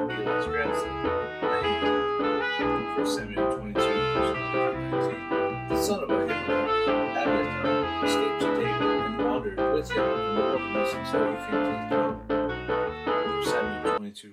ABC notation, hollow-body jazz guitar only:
X:1
M:4/4
L:1/8
Q:"Swing" 1/4=155
K:Am
V:1 name="Hollow-body jazz guitar"
z [^DAB] z [DAB] z [DAB] z [DAB] | z [D^GB] z [DGB] z [DGB] z [DGB] | z [EGc] z [EGc] z [EGc] z [EGc] | z [EGB] z [EGB] z [EGB] z [EGB] |
z [DAc] z [DAc] z [DAc] z [DAc] | z [D^GB] z [DGB] z [DGB] z [DGB] | z [EGc] z [EGc] z [EGc] z [EGc] | z [DAc] z [DAc] z [DAc] z [DAc] |
z [^DAB] z [DAB] z [DAB] z [DAB] |]